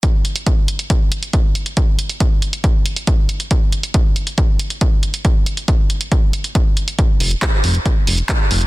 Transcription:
<<
  \new Staff \with { instrumentName = "Analog synth bass" } { \clef bass \time 4/4 \key f \mixolydian \tempo 4 = 138 r1 | r1 | r1 | r1 |
r8 f,,8 r8 f,,8 r8 f,,8 r8 f,,8 | }
  \new DrumStaff \with { instrumentName = "Drums" } \drummode { \time 4/4 <hh bd>8 hh16 hh16 <hh bd>8 hh16 hh16 <hh bd>8 hh16 hh16 <hh bd>8 hh16 hh16 | <hh bd>8 hh16 hh16 <hh bd>8 hh16 hh16 <hh bd>8 hh16 hh16 <hh bd>8 hh16 hh16 | <hh bd>8 hh16 hh16 <hh bd>8 hh16 hh16 <hh bd>8 hh16 hh16 <hh bd>8 hh16 hh16 | <hh bd>8 hh16 hh16 <hh bd>8 hh16 hh16 <hh bd>8 hh16 hh16 <hh bd>8 hh16 hh16 |
<hh bd>8 hho16 hh16 <hc hh bd>8 hho16 hh16 <hh bd>8 hho16 hh16 <hc hh bd>8 hho16 hh16 | }
>>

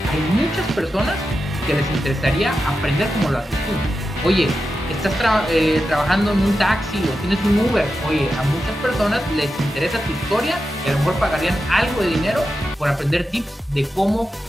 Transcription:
<<
  \new Staff \with { instrumentName = "Tonewheel organ" } { \time 4/4 \key g \lydian \tempo 4 = 94 r1 | r1 | r4 cis'16 e'16 fis'16 <gis' a'>2 fis'16~ | fis'16 e'16 cis'8 d'2 r4 |
r4 cis'16 e'16 fis'16 <gis' a'>2 fis'16 | }
  \new Staff \with { instrumentName = "Overdriven electric guitar" } { \time 4/4 \key g \lydian <g, d g>8 <a, e a>8 r8 <d a d'>8 <g, d>8 <b, fis b>8 <g, d>8 <e b e'>8 | <g, d g>8 <a, e a>8 r8 <d a d'>8 <g, d>8 <b, fis b>8 <e, b, e>4 | <a, d a d' e'>8. <a d' e'>16 <a, d a d' e'>8 <d a d' e'>8. r16 <d a d' e'>8 <a, d a d' e'>16 <a d' e'>16 <d a d' e'>16 <a d' e'>16 | <a, d a d' e'>8. <a d' e'>16 <a, d a d' e'>8 <d a d' e'>8. r16 <d a d' e'>8 <a, d a d' e'>16 <a d' e'>16 <d a d' e'>16 <a d' e'>16 |
<d a d' fis'>8. <a d' fis'>16 <d a d' fis'>8 <d a d' fis'>8. r16 <d a d' fis'>8 <d a d' fis'>16 <a d' fis'>16 <d a d' fis'>16 <a d' fis'>16 | }
  \new Staff \with { instrumentName = "Distorted electric guitar" } { \clef bass \time 4/4 \key g \lydian <g, d g>8 <a, e a>8 r8 <d a d'>8 <g, d>8 <b, fis b>8 <g, d>8 <e b e'>8 | <g, d g>8 <a, e a>8 r8 <d a d'>8 <g, d>8 <b, fis b>8 <e, b, e>4 | <a, d a d' e'>2.~ <a, d a d' e'>8 <a, d a d' e'>8 | <a, d a d' e'>2.~ <a, d a d' e'>8 <a, d a d' e'>8 |
<d a d' fis'>2.~ <d a d' fis'>8 <d a d' fis'>8 | }
  \new Staff \with { instrumentName = "Picked electric bass" } { \clef bass \time 4/4 \key g \lydian g,,8 a,,8 r8 d,8 g,,8 b,,8 g,,8 e,8 | g,,8 a,,8 r8 d,8 g,,8 b,,8 e,,4 | a,,8 a,,8 a,,8 a,,8 a,,8 a,,8 g,8 a,,8 | a,,8 a,,8 a,,8 d,8 a,,4 a,,8 cis,8 |
d,8 d,8 d,8 d,8 d,8 d,8 b,8 d,8 | }
  \new DrumStaff \with { instrumentName = "Drums" } \drummode { \time 4/4 <cymc bd>4 <cymc sn>8 bd8 <cymc bd>4 <cymc sn>8 bd8 | <cymc bd>4 <cymc sn>8 bd8 <cymc bd>4 <cymc sn>4 | <cymc bd>4 <hho sn>8 bd8 <hho bd>8 bd8 <hho sn>8. bd16 | <hho bd>4 <hho sn>8 bd8 <hho bd>8 bd8 <hho sn>8. bd16 |
<hho bd>4 <hho sn>8 bd8 <hho bd>8 bd8 <hho sn>8. bd16 | }
>>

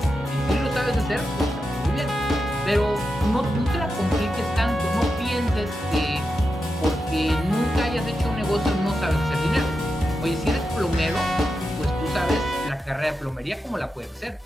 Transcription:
<<
  \new Staff \with { instrumentName = "Trumpet" } { \time 4/4 \key fis \mixolydian \tempo 4 = 132 ais'8 gis'4. fis'8 e'4 fis'8 | gis'8 gis'4. b'4. r8 | gis'8 fis'4. cis''4. b'8 | fis'2. r4 |
ais'8 gis'4 r8 fis'8 fis'4 ais'8~ | ais'2. r4 | r8 fis'4 r8 b'2 | }
  \new Staff \with { instrumentName = "Clean electric guitar" } { \time 4/4 \key fis \mixolydian <cis b cis' gis'>8 b8 cis'8 b8 fis'16 gis'16 b8 fis'16 gis'16 b8 | cis8 b8 cis'8 b8 gis'8 b8 gis'8 b8 | fis,8 b8 cis'8 b8 fis'8 b8 e'16 fis'16 b8 | fis,8 b8 b16 cis'16 b8 fis'8 b8 fis'8 b8 |
dis8 ais8 cis'8 ais8 e'16 fis'16 ais8 fis'8 ais8 | dis8 ais8 b16 cis'16 ais8 fis'8 ais8 fis'8 ais8 | <fis fis'>8 cis'8 b8 fis'8 b8 cis'8 fis'8 cis'8 | }
  \new Staff \with { instrumentName = "Overdriven electric guitar" } { \time 4/4 \key fis \mixolydian <e b cis' gis'>8. <cis e b cis' gis'>8. <cis e b cis' gis'>4 <e b cis' gis'>8. <cis e b cis' gis'>8. | <e b cis' gis'>8. <cis e b cis' gis'>8. <cis e b cis' gis'>4 <e b cis' gis'>8. <cis e b cis' gis'>8. | <e b cis' fis'>8. <fis, cis e b cis' fis'>8. <fis, cis e b cis' fis'>4 <e b cis' fis'>8. <fis, cis e b cis' fis'>8. | <e b cis' fis'>8. <fis, cis e b cis' fis'>8. <fis, cis e b cis' fis'>4 <e b cis' fis'>8. <fis, cis e b cis' fis'>8. |
<fis ais cis' fis'>8. <dis fis ais cis' fis'>8. <dis fis ais cis' fis'>4 <fis ais cis' fis'>8. <dis fis ais cis' fis'>8. | <fis ais cis' fis'>8. <dis fis ais cis' fis'>8. <dis fis ais cis' fis'>4 <fis ais cis' fis'>8. <dis fis ais cis' fis'>8. | <fis, cis fis b cis' fis'>8. <fis b cis' fis'>8. <fis b cis' fis'>8 <fis b cis' fis'>8 <fis b cis' fis'>8 <fis b cis' fis'>4 | }
  \new Staff \with { instrumentName = "Picked electric bass" } { \clef bass \time 4/4 \key fis \mixolydian cis,8 r16 cis,8. ais,,8 gis,,8 b,,4 b,,8 | cis,8 r16 cis,8. ais,,8 gis,,8 b,,4 e,,8 | fis,,8 r16 fis,,8. e,,8 cis,8 e,4 e,,8 | fis,,8 r16 fis,,8. e,,8 cis,8 e,4 cis,8 |
dis,8 r16 dis,8. b,,8 ais,,8 cis,4 cis,8 | dis,8 r16 dis,8. b,,8 ais,,8 cis,4 e,,8 | fis,,8. gis,,8. ais,,8 b,,8 cis,4 r8 | }
  \new DrumStaff \with { instrumentName = "Drums" } \drummode { \time 4/4 <hh bd>8 hho8 <hh bd sn>8 hho8 <hh bd>8 hho8 <hh bd sn>8 hho8 | <hh bd>8 hho8 <hh bd sn>8 hho8 <hh bd>8 hho8 <bd sn>16 tommh16 toml16 tomfh16 | <hh bd>8 hho8 <hh bd sn>8 hho8 <hh bd>8 hho8 <hh bd sn>8 hho8 | <hh bd>8 hho8 <hh bd sn>8 hho8 <hh bd>8 hho8 <hh bd sn>8 hho8 |
<hh bd>8 hho8 <hh bd sn>8 hho8 <hh bd>8 hho8 <hh bd sn>8 hho8 | <hh bd>8 hho8 <hh bd sn>8 hho8 <hh bd>8 hho8 <hh bd sn>8 hho8 | <cymc bd>8 hho8 <hh bd sn>8 hho8 <hh bd>8 hho8 <hh bd sn>8 hho8 | }
>>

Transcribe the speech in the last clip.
Si sí lo sabes hacer, pues te va a ir muy bien. Pero no, no te la compliques tanto, no pienses que porque nunca hayas hecho un negocio no sabes hacer dinero. Oye, si eres plomero, pues tú sabes la carrera de plomería cómo la puedes hacer.